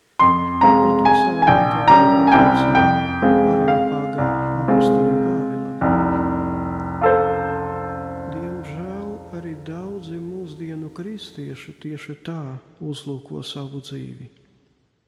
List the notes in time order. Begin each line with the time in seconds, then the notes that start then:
0.19 F2 C6
0.61 G#3 C4 F4 A#5
1.05 G#5
1.42 G#5
1.47 A#1 G5
1.88 G3 C#4 G4 A#5
2.27 G#5
2.32 C2 G3 C4 E4 G5
2.75 F2 G5
3.22 G#3 C4 F4
3.68 F5
4.18 C2
4.68 G#3 C4 F4
5.81 F1 C2
7.01 F4 A4
7.06 C5